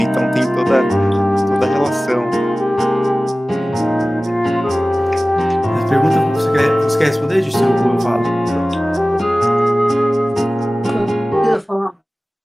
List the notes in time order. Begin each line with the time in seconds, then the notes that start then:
Already playing: C3 G3 A#3 D#4
0.18 shaker
0.41 F4, shaker
0.66 G3 A#3 D#4, shaker
0.90 G2 G4, shaker
1.14 shaker
1.37 shaker
1.61 G#3 A#3 D#4, shaker
1.85 C3 D#4, shaker
2.09 F4, shaker
2.32 G#3 A#3 D#4, shaker
2.57 G4, shaker
2.77 C3 G#3 A#3 D#4, shaker
3.04 shaker
3.28 shaker
3.49 F3 G#3 C#4, shaker
3.73 A#2, shaker
3.77 D#4
4.00 shaker
4.24 F4, shaker
4.44 F3 G#3 C#4, shaker
4.63 G#4
4.67 F2, shaker
4.71 G4
4.93 shaker
5.17 shaker
5.38 F3 C4 D#4, shaker
5.63 A2 F4, shaker
5.87 G4, shaker
6.10 F3 C4 D#4, shaker
6.34 A4, shaker
6.58 A2 F3 C4 D#4, shaker
6.81 shaker
7.05 shaker
7.29 shaker
7.53 A#2 F3 G#3 C#4 G4, shaker
7.77 shaker
8.00 F4, shaker
8.24 F3 G#3 C#4, shaker
8.47 F2 C#4, shaker
8.70 D#4, shaker
8.94 G4, shaker
9.18 G#3 C#4 F4 G#4, shaker
9.41 A#2, shaker
9.66 shaker
9.89 G#3 C#4 F4, shaker
10.13 shaker
10.36 A#2 G#3 C#4 F4, shaker
10.61 shaker
10.84 G#3 C#4 F4, shaker
11.07 G#3 C#4 F4, shaker
11.31 D#3 G4